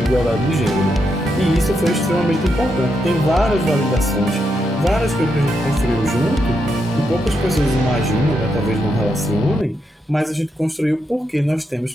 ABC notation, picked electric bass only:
X:1
M:4/4
L:1/16
Q:1/4=100
K:Gm
V:1 name="Picked electric bass" clef=bass
G,,,8 D,,2 D,,6 | C,,8 G,,2 G,,6 | B,,,8 F,,2 F,,2 C,, B,,, A,,, G,,, | G,,, z G,,,12- G,,,2 |]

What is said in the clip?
igualdade de gênero. E isso foi extremamente importante. Tem várias validações, várias coisas que a gente construiu junto que poucas pessoas imaginam, né, talvez não relacionem, mas a gente construiu porque nós temos